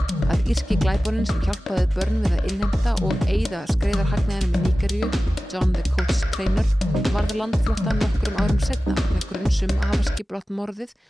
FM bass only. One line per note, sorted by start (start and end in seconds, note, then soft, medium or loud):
0.22 0.29 G1 medium
0.46 0.61 C2 loud
0.70 0.77 G1 medium
0.81 1.35 C2 loud
1.42 1.49 D#2 medium
1.77 1.86 C2 loud
2.01 2.55 C2 medium
2.62 3.15 G1 medium
3.34 3.41 D#2 medium
3.83 3.89 C2 medium
3.93 4.35 G1 medium
4.41 4.57 A#1 medium
4.65 5.19 C2 medium
5.27 5.33 D#2 medium
5.61 5.70 C2 medium
5.85 6.39 C2 medium
6.46 6.99 G1 medium
7.18 7.25 D#2 medium
7.67 7.73 C2 medium
7.90 7.97 G1 medium
8.14 8.29 C2 medium
8.38 8.45 G1 loud
8.49 9.03 C2 medium
9.11 9.17 D#2 medium
9.45 9.54 C2 medium
9.69 10.19 C2 medium